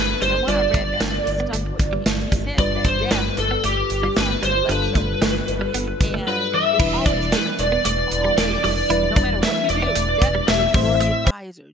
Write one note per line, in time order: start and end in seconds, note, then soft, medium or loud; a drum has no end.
0.00 0.14 G1 loud
0.00 0.48 G2 medium
0.00 0.43 G3 medium
0.00 0.44 D4 medium
0.00 0.44 F4 medium
0.00 0.21 B4 medium
0.00 0.45 B4 medium
0.22 0.41 G1 medium
0.22 0.32 G3 medium
0.22 0.49 C5 medium
0.22 closed hi-hat medium
0.47 0.67 G1 loud
0.47 1.23 G2 medium
0.47 2.54 G3 medium
0.47 0.58 G3 medium
0.47 2.54 D4 medium
0.47 2.55 F4 medium
0.47 2.02 D5 medium
0.47 2.55 D5 medium
0.47 closed hi-hat medium
0.61 muted clean electric guitar stroke soft
0.74 0.93 G1 medium
0.74 0.84 D4 medium
0.74 kick medium
0.74 closed hi-hat medium
1.00 1.20 G1 loud
1.00 1.10 D4 medium
1.00 snare loud
1.00 closed hi-hat medium
1.14 muted clean electric guitar stroke soft
1.27 1.46 G1 loud
1.27 closed hi-hat medium
1.40 1.50 B3 medium
1.53 1.72 G1 loud
1.53 1.63 A3 medium
1.53 closed hi-hat medium
1.66 muted clean electric guitar stroke soft
1.79 1.98 G1 medium
1.79 kick medium
1.79 closed hi-hat medium
1.93 2.03 G3 medium
2.06 2.25 G1 loud
2.06 snare loud
2.06 closed hi-hat medium
2.32 2.51 G1 medium
2.32 2.42 G3 medium
2.32 kick medium
2.32 closed hi-hat medium
2.57 2.77 G1 loud
2.57 3.33 G2 medium
2.57 4.64 G3 medium
2.57 2.68 G3 medium
2.57 4.65 D4 medium
2.57 4.65 F4 medium
2.57 4.66 B4 medium
2.57 2.86 D5 loud
2.57 kick loud
2.57 closed hi-hat medium
2.72 muted clean electric guitar stroke soft
2.84 3.04 G1 loud
2.84 2.95 D4 medium
2.84 3.10 C5 medium
2.84 kick medium
2.84 closed hi-hat medium
3.11 3.30 G1 medium
3.11 3.21 D4 medium
3.11 3.38 B4 medium
3.11 snare loud
3.11 closed hi-hat medium
3.24 muted clean electric guitar stroke soft
3.37 3.57 G1 loud
3.37 3.62 A4 medium
3.37 closed hi-hat medium
3.51 3.61 B3 medium
3.64 3.83 G1 loud
3.64 3.74 A3 medium
3.64 4.13 G4 medium
3.64 closed hi-hat medium
3.77 muted clean electric guitar stroke soft
3.90 4.09 G1 medium
3.90 closed hi-hat medium
4.03 4.13 G3 medium
4.16 4.36 G1 loud
4.16 4.44 B4 medium
4.16 snare loud
4.16 closed hi-hat medium
4.43 4.62 G1 loud
4.43 4.53 G3 medium
4.43 4.70 C5 medium
4.43 closed hi-hat medium
4.68 4.88 G1 loud
4.68 5.44 G2 medium
4.68 6.23 G3 medium
4.68 4.79 G3 medium
4.68 6.24 D4 medium
4.68 6.24 F4 medium
4.68 6.25 A4 medium
4.68 6.24 B4 medium
4.68 closed hi-hat medium
4.82 muted clean electric guitar stroke soft
4.95 5.14 G1 medium
4.95 5.05 A3 medium
4.95 kick medium
4.95 closed hi-hat medium
5.22 5.41 G1 medium
5.22 5.31 A3 medium
5.22 snare loud
5.22 closed hi-hat medium
5.35 muted clean electric guitar stroke soft
5.48 5.67 G1 medium
5.48 closed hi-hat medium
5.61 5.71 G3 medium
5.74 5.93 G1 loud
5.74 5.84 B3 medium
5.74 closed hi-hat loud
5.88 muted clean electric guitar stroke soft
6.01 6.20 G1 loud
6.01 kick medium
6.01 closed hi-hat medium
6.14 6.24 A3 medium
6.27 6.77 G3 medium
6.27 6.78 D4 soft
6.27 6.80 F4 soft
6.27 6.54 B4 medium
6.27 6.80 B4 medium
6.54 6.63 E3 medium
6.54 7.06 E5 loud
6.78 6.99 E1 loud
6.78 7.55 E3 medium
6.78 8.86 G3 medium
6.78 8.86 D4 medium
6.78 6.90 E4 medium
6.78 8.86 E4 medium
6.78 8.87 B4 medium
6.78 kick loud
6.78 crash medium
6.93 muted clean electric guitar stroke soft
7.06 7.34 E1 loud
7.06 7.16 D4 medium
7.06 7.31 D5 medium
7.06 kick loud
7.06 closed hi-hat medium
7.32 7.42 D4 medium
7.32 7.60 B4 medium
7.32 snare loud
7.32 closed hi-hat medium
7.32 tambourine medium
7.46 muted clean electric guitar stroke soft
7.59 7.78 E1 medium
7.59 7.84 D5 loud
7.59 closed hi-hat medium
7.72 7.82 B3 medium
7.85 8.04 E1 loud
7.85 7.95 A3 medium
7.85 8.34 D5 medium
7.85 closed hi-hat loud
7.98 muted clean electric guitar stroke soft
8.11 8.30 E1 medium
8.11 closed hi-hat medium
8.24 8.34 G3 medium
8.38 8.56 E1 loud
8.38 8.63 D5 medium
8.38 snare loud
8.38 closed hi-hat medium
8.38 tambourine medium
8.64 8.83 F1 loud
8.64 8.74 G3 medium
8.64 9.43 D5 loud
8.64 open hi-hat medium
8.89 9.09 E1 loud
8.89 9.65 E3 medium
8.89 10.70 G3 medium
8.89 10.70 D4 medium
8.89 9.00 E4 medium
8.89 10.71 E4 medium
8.89 10.71 B4 medium
8.89 closed hi-hat medium
9.04 muted clean electric guitar stroke soft
9.16 9.45 E1 loud
9.16 9.26 D4 medium
9.16 kick medium
9.16 closed hi-hat medium
9.43 9.53 D4 medium
9.43 9.67 E5 medium
9.43 snare loud
9.43 closed hi-hat medium
9.43 tambourine medium
9.56 muted clean electric guitar stroke soft
9.69 9.88 E1 loud
9.69 10.48 D5 loud
9.69 closed hi-hat medium
9.82 9.92 B3 medium
9.95 10.14 E1 loud
9.95 10.05 A3 medium
9.95 closed hi-hat loud
10.09 muted clean electric guitar stroke soft
10.22 10.41 E1 loud
10.22 kick loud
10.22 closed hi-hat medium
10.35 10.45 G3 medium
10.48 10.67 E1 loud
10.48 10.74 E5 loud
10.48 snare loud
10.48 closed hi-hat medium
10.48 tambourine medium
10.73 11.12 A1 loud
10.73 11.31 A2 medium
10.73 10.84 G3 medium
10.73 11.31 A3 medium
10.73 11.31 C4 medium
10.73 11.31 E4 medium
10.73 11.31 C5 medium
10.73 10.99 E5 loud
10.73 kick loud
10.73 open hi-hat medium
11.01 11.11 A3 medium
11.01 11.26 E5 loud
11.01 closed hi-hat medium
11.14 muted clean electric guitar stroke soft
11.27 11.31 A1 loud
11.27 11.31 C4 medium
11.27 11.31 E5 loud
11.27 kick loud
11.27 closed hi-hat medium